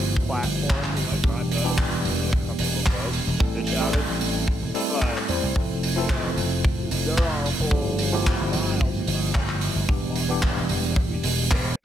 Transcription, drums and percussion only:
0.17 kick
0.43 open hi-hat
0.70 kick, clap
0.84 clap
0.97 open hi-hat
1.24 kick
1.51 open hi-hat
1.78 kick, clap
2.05 open hi-hat
2.33 kick
2.59 open hi-hat
2.86 kick, clap
3.13 open hi-hat
3.40 kick
3.67 open hi-hat
3.94 kick, clap
4.21 open hi-hat
4.48 kick
4.75 open hi-hat
5.02 kick, clap
5.17 clap
5.29 open hi-hat
5.56 kick
5.83 open hi-hat
6.09 kick, clap
6.38 open hi-hat
6.65 kick
6.91 open hi-hat
7.18 kick, clap
7.46 open hi-hat
7.71 kick
7.99 open hi-hat
8.26 kick, clap
8.53 open hi-hat
8.81 kick
9.07 open hi-hat
9.35 kick, clap
9.49 clap
9.61 open hi-hat
9.89 kick
10.15 open hi-hat
10.43 kick, clap
10.69 open hi-hat
10.96 kick
11.23 open hi-hat
11.51 kick, clap

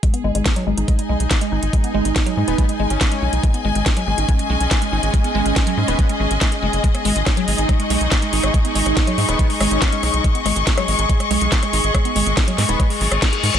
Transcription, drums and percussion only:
0.03 kick, closed hi-hat
0.14 closed hi-hat
0.35 closed hi-hat
0.46 kick, snare, closed hi-hat
0.56 closed hi-hat
0.78 closed hi-hat
0.88 kick, closed hi-hat
0.99 closed hi-hat
1.20 closed hi-hat
1.31 kick, snare, closed hi-hat
1.41 closed hi-hat
1.63 closed hi-hat
1.73 kick, closed hi-hat
1.84 closed hi-hat
2.05 closed hi-hat
2.16 kick, snare, closed hi-hat
2.26 closed hi-hat
2.48 closed hi-hat
2.58 kick, closed hi-hat
2.69 closed hi-hat
2.90 closed hi-hat
3.01 kick, snare, closed hi-hat
3.12 closed hi-hat
3.33 closed hi-hat
3.43 kick, closed hi-hat
3.54 closed hi-hat
3.75 closed hi-hat
3.86 kick, snare, closed hi-hat
3.97 closed hi-hat
4.18 closed hi-hat
4.29 kick, closed hi-hat
4.39 closed hi-hat
4.61 closed hi-hat
4.71 kick, snare, closed hi-hat
4.82 closed hi-hat
5.03 closed hi-hat
5.14 kick, closed hi-hat
5.24 closed hi-hat
5.46 closed hi-hat
5.56 kick, snare, closed hi-hat
5.67 closed hi-hat
5.88 closed hi-hat
5.99 kick, closed hi-hat
6.09 closed hi-hat
6.31 closed hi-hat
6.41 kick, snare, closed hi-hat
6.52 closed hi-hat
6.73 closed hi-hat
6.84 kick, closed hi-hat
6.95 cross-stick, closed hi-hat
7.05 open hi-hat
7.16 closed hi-hat
7.26 kick, cross-stick, snare, closed hi-hat
7.37 closed hi-hat
7.48 open hi-hat
7.58 closed hi-hat
7.69 kick, cross-stick, closed hi-hat
7.80 closed hi-hat
7.90 open hi-hat
8.01 closed hi-hat
8.12 kick, cross-stick, snare, closed hi-hat
8.22 closed hi-hat
8.33 open hi-hat
8.44 cross-stick, closed hi-hat
8.54 kick, closed hi-hat
8.65 closed hi-hat
8.75 open hi-hat
8.86 cross-stick, closed hi-hat
8.97 kick, snare, closed hi-hat
9.07 closed hi-hat
9.18 open hi-hat
9.29 cross-stick, closed hi-hat
9.39 kick, closed hi-hat
9.50 open hi-hat
9.61 cross-stick, open hi-hat
9.71 closed hi-hat
9.82 kick, snare, closed hi-hat
9.92 closed hi-hat
10.03 cross-stick, open hi-hat
10.14 closed hi-hat
10.24 kick, closed hi-hat
10.35 closed hi-hat
10.46 cross-stick, open hi-hat
10.56 closed hi-hat
10.67 kick, snare, closed hi-hat
10.78 cross-stick, closed hi-hat
10.88 open hi-hat
10.99 closed hi-hat
11.09 kick, closed hi-hat
11.20 cross-stick, closed hi-hat
11.31 open hi-hat
11.41 closed hi-hat
11.52 kick, snare, closed hi-hat
11.63 cross-stick, closed hi-hat
11.73 open hi-hat
11.84 closed hi-hat
11.95 kick, cross-stick, closed hi-hat
12.05 closed hi-hat
12.16 open hi-hat
12.26 closed hi-hat
12.37 kick, cross-stick, snare, closed hi-hat
12.48 closed hi-hat
12.58 snare, open hi-hat
12.69 closed hi-hat
12.80 kick, cross-stick, closed hi-hat
12.90 open hi-hat
13.01 open hi-hat
13.12 cross-stick, closed hi-hat
13.22 kick, snare, closed hi-hat
13.33 closed hi-hat
13.43 open hi-hat
13.54 cross-stick, closed hi-hat

